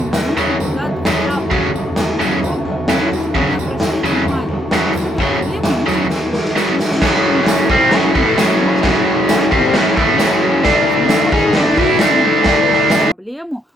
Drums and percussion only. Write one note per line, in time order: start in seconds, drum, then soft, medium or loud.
0.13 snare loud
0.13 floor tom medium
0.13 tambourine medium
0.37 floor tom medium
0.37 tambourine medium
0.60 floor tom medium
0.60 tambourine medium
0.84 floor tom medium
1.05 snare loud
1.05 floor tom medium
1.05 tambourine medium
1.28 floor tom medium
1.28 tambourine medium
1.51 kick loud
1.51 floor tom medium
1.74 floor tom medium
1.74 tambourine medium
1.96 snare loud
1.96 floor tom medium
1.96 tambourine medium
2.20 floor tom medium
2.20 tambourine medium
2.43 floor tom medium
2.43 tambourine medium
2.65 floor tom medium
2.88 snare loud
2.88 floor tom medium
2.88 tambourine medium
3.12 floor tom medium
3.12 tambourine medium
3.35 kick loud
3.35 floor tom medium
3.58 floor tom medium
3.58 tambourine medium
3.80 snare loud
3.80 floor tom medium
3.80 tambourine medium
4.03 floor tom medium
4.03 tambourine medium
4.25 floor tom medium
4.25 tambourine medium
4.49 floor tom medium
4.71 snare loud
4.71 floor tom medium
4.71 tambourine medium
4.95 floor tom medium
4.95 tambourine medium
5.18 kick loud
5.18 floor tom medium
5.18 tambourine soft
5.41 floor tom medium
5.41 tambourine medium
5.63 snare loud
5.63 floor tom medium
5.63 tambourine medium
5.88 floor tom medium
5.88 tambourine medium
6.10 snare medium
6.10 tambourine medium
6.33 snare medium
6.33 tambourine soft
6.45 snare medium
6.56 snare medium
6.56 tambourine medium
6.79 snare medium
6.79 tambourine medium
6.91 snare medium
7.02 kick loud
7.02 snare loud
7.02 crash loud
7.02 crash medium
7.46 snare loud
7.46 tambourine loud
7.46 crash medium
7.70 kick loud
7.91 snare loud
7.91 crash medium
8.15 kick loud
8.38 snare loud
8.38 tambourine loud
8.38 crash medium
8.83 kick loud
8.83 snare loud
8.83 crash medium
9.29 snare loud
9.29 tambourine loud
9.29 crash medium
9.52 kick loud
9.74 snare loud
9.74 crash medium
9.97 kick loud
10.20 snare loud
10.20 tambourine loud
10.20 crash medium
10.65 kick loud
10.65 snare loud
10.65 crash medium
11.09 snare loud
11.09 tambourine loud
11.09 crash medium
11.32 kick loud
11.53 snare loud
11.53 crash medium
11.78 kick loud
11.99 snare loud
11.99 tambourine loud
11.99 crash medium
12.44 kick loud
12.44 snare loud
12.44 crash medium
12.90 snare loud
12.90 tambourine loud
12.90 crash medium